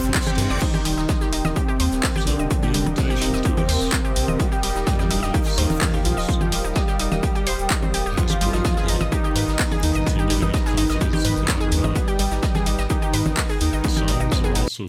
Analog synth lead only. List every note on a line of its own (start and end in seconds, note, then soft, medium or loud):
0.00 0.53 C4 loud
0.62 1.58 D#4 loud
1.56 2.18 C4 loud
2.27 2.99 D4 loud
2.98 4.41 C4 loud
4.40 5.25 G4 loud
5.34 5.96 D#4 loud
6.05 6.67 F4 loud
6.76 8.09 G4 loud
8.17 9.03 F4 loud
9.12 9.74 D#4 loud
9.83 10.45 D#4 loud
10.54 11.97 D#4 loud
11.95 12.81 G4 loud
12.90 13.52 D#4 loud
13.61 14.33 D#4 loud
14.32 14.68 B3 loud